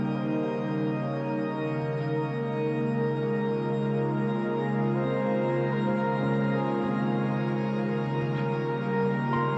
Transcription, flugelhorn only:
0, 0, Header, 1, 2, 480
1, 0, Start_track
1, 0, Tempo, 800000
1, 1059, Time_signature, 4, 2, 24, 8
1, 5742, End_track
2, 0, Start_track
2, 0, Title_t, "Flugelhorn"
2, 0, Program_c, 0, 56
2, 0, Note_on_c, 0, 70, 81
2, 93, Note_on_c, 0, 72, 89
2, 102, Note_off_c, 0, 70, 0
2, 414, Note_off_c, 0, 72, 0
2, 582, Note_on_c, 0, 73, 81
2, 916, Note_off_c, 0, 73, 0
2, 2738, Note_on_c, 0, 68, 87
2, 2967, Note_on_c, 0, 72, 113
2, 2976, Note_off_c, 0, 68, 0
2, 3438, Note_on_c, 0, 70, 93
2, 3447, Note_off_c, 0, 72, 0
2, 3929, Note_on_c, 0, 68, 77
2, 3938, Note_off_c, 0, 70, 0
2, 4654, Note_off_c, 0, 68, 0
2, 4896, Note_on_c, 0, 70, 98
2, 5742, Note_off_c, 0, 70, 0
2, 5742, End_track
0, 0, End_of_file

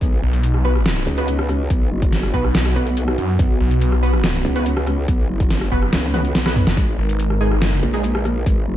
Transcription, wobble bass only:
0, 0, Header, 1, 2, 480
1, 0, Start_track
1, 0, Tempo, 422535
1, 14, Time_signature, 4, 2, 24, 8
1, 9957, End_track
2, 0, Start_track
2, 0, Title_t, "Wobble bass"
2, 0, Program_c, 0, 39
2, 14, Note_on_c, 0, 35, 103
2, 235, Note_off_c, 0, 35, 0
2, 1213, Note_on_c, 0, 37, 92
2, 1915, Note_off_c, 0, 37, 0
2, 1934, Note_on_c, 0, 35, 98
2, 2155, Note_off_c, 0, 35, 0
2, 2174, Note_on_c, 0, 30, 101
2, 2635, Note_off_c, 0, 30, 0
2, 3133, Note_on_c, 0, 35, 96
2, 3595, Note_off_c, 0, 35, 0
2, 3853, Note_on_c, 0, 35, 97
2, 4075, Note_off_c, 0, 35, 0
2, 5052, Note_on_c, 0, 37, 95
2, 5754, Note_off_c, 0, 37, 0
2, 5773, Note_on_c, 0, 35, 101
2, 5994, Note_off_c, 0, 35, 0
2, 6012, Note_on_c, 0, 30, 97
2, 6474, Note_off_c, 0, 30, 0
2, 6733, Note_on_c, 0, 37, 97
2, 7194, Note_off_c, 0, 37, 0
2, 7213, Note_on_c, 0, 35, 99
2, 7556, Note_off_c, 0, 35, 0
2, 7693, Note_on_c, 0, 32, 98
2, 7915, Note_off_c, 0, 32, 0
2, 8893, Note_on_c, 0, 34, 96
2, 9594, Note_off_c, 0, 34, 0
2, 9614, Note_on_c, 0, 32, 102
2, 9835, Note_off_c, 0, 32, 0
2, 9853, Note_on_c, 0, 30, 100
2, 9957, Note_off_c, 0, 30, 0
2, 9957, End_track
0, 0, End_of_file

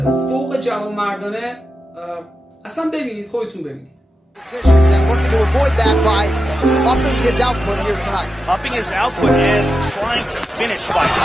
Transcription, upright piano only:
0, 0, Header, 1, 2, 480
1, 0, Start_track
1, 0, Key_signature, -1, "minor"
1, 0, Tempo, 1149425
1, 11, Time_signature, 4, 2, 24, 8
1, 4136, End_track
2, 0, Start_track
2, 0, Title_t, "Upright piano"
2, 0, Program_c, 0, 0
2, 0, Control_c, 0, 64, 127
2, 0, Note_on_c, 0, 74, 56
2, 18, Note_on_c, 0, 53, 43
2, 21, Note_on_c, 0, 60, 38
2, 22, Note_on_c, 0, 76, 42
2, 25, Note_on_c, 0, 67, 43
2, 1446, Note_off_c, 0, 74, 0
2, 1930, Note_off_c, 0, 53, 0
2, 1933, Note_off_c, 0, 60, 0
2, 1936, Note_on_c, 0, 53, 48
2, 1940, Note_on_c, 0, 60, 42
2, 1943, Note_off_c, 0, 76, 0
2, 1948, Control_c, 0, 64, 0
2, 1949, Note_off_c, 0, 67, 0
2, 1950, Note_on_c, 0, 76, 47
2, 1956, Note_on_c, 0, 67, 58
2, 2008, Control_c, 0, 64, 127
2, 2443, Note_on_c, 0, 69, 57
2, 2445, Note_on_c, 0, 57, 48
2, 2446, Note_on_c, 0, 64, 49
2, 2447, Note_on_c, 0, 65, 45
2, 2749, Note_off_c, 0, 69, 0
2, 2750, Note_off_c, 0, 57, 0
2, 2750, Note_off_c, 0, 64, 0
2, 2751, Note_off_c, 0, 65, 0
2, 2759, Note_off_c, 0, 67, 0
2, 2760, Note_off_c, 0, 60, 0
2, 2764, Note_on_c, 0, 72, 63
2, 2766, Note_on_c, 0, 60, 57
2, 2766, Note_on_c, 0, 67, 54
2, 2767, Note_on_c, 0, 69, 53
2, 2905, Note_off_c, 0, 72, 0
2, 2906, Note_off_c, 0, 60, 0
2, 2906, Note_off_c, 0, 67, 0
2, 2907, Note_off_c, 0, 69, 0
2, 3825, Note_off_c, 0, 53, 0
2, 3831, Note_on_c, 0, 53, 54
2, 3847, Note_on_c, 0, 60, 51
2, 3858, Note_off_c, 0, 76, 0
2, 3860, Control_c, 0, 64, 0
2, 3861, Note_on_c, 0, 63, 51
2, 3867, Note_off_c, 0, 60, 0
2, 3873, Note_on_c, 0, 72, 70
2, 3874, Note_on_c, 0, 60, 59
2, 3874, Note_on_c, 0, 68, 57
2, 3877, Note_on_c, 0, 65, 53
2, 3938, Control_c, 0, 64, 127
2, 4136, Note_off_c, 0, 53, 0
2, 4136, Note_off_c, 0, 60, 0
2, 4136, Note_off_c, 0, 63, 0
2, 4136, Note_off_c, 0, 65, 0
2, 4136, Note_off_c, 0, 68, 0
2, 4136, Note_off_c, 0, 72, 0
2, 4136, End_track
0, 0, End_of_file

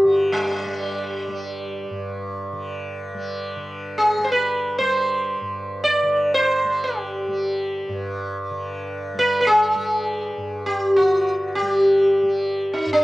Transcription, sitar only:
0, 0, Header, 1, 2, 480
1, 0, Start_track
1, 0, Tempo, 500000
1, 12516, End_track
2, 0, Start_track
2, 0, Title_t, "Sitar"
2, 0, Program_c, 0, 104
2, 0, Note_on_c, 0, 67, 70
2, 40, Note_off_c, 0, 67, 0
2, 40, Note_on_c, 0, 66, 70
2, 311, Note_on_c, 0, 55, 66
2, 323, Note_off_c, 0, 66, 0
2, 1912, Note_off_c, 0, 55, 0
2, 3817, Note_on_c, 0, 68, 72
2, 4073, Note_on_c, 0, 72, 56
2, 4090, Note_off_c, 0, 68, 0
2, 4140, Note_off_c, 0, 72, 0
2, 4144, Note_on_c, 0, 71, 74
2, 4589, Note_off_c, 0, 71, 0
2, 4593, Note_on_c, 0, 72, 74
2, 5599, Note_off_c, 0, 72, 0
2, 5603, Note_on_c, 0, 74, 84
2, 6062, Note_off_c, 0, 74, 0
2, 6090, Note_on_c, 0, 72, 81
2, 6566, Note_on_c, 0, 67, 64
2, 6588, Note_off_c, 0, 72, 0
2, 7639, Note_off_c, 0, 67, 0
2, 8820, Note_on_c, 0, 71, 99
2, 9018, Note_off_c, 0, 71, 0
2, 9029, Note_on_c, 0, 71, 60
2, 9088, Note_on_c, 0, 68, 93
2, 9092, Note_off_c, 0, 71, 0
2, 10231, Note_off_c, 0, 68, 0
2, 10234, Note_on_c, 0, 67, 71
2, 10521, Note_off_c, 0, 67, 0
2, 10525, Note_on_c, 0, 66, 78
2, 11086, Note_off_c, 0, 66, 0
2, 11090, Note_on_c, 0, 67, 78
2, 12225, Note_on_c, 0, 63, 69
2, 12260, Note_off_c, 0, 67, 0
2, 12407, Note_off_c, 0, 63, 0
2, 12411, Note_on_c, 0, 62, 65
2, 12516, Note_off_c, 0, 62, 0
2, 12516, End_track
0, 0, End_of_file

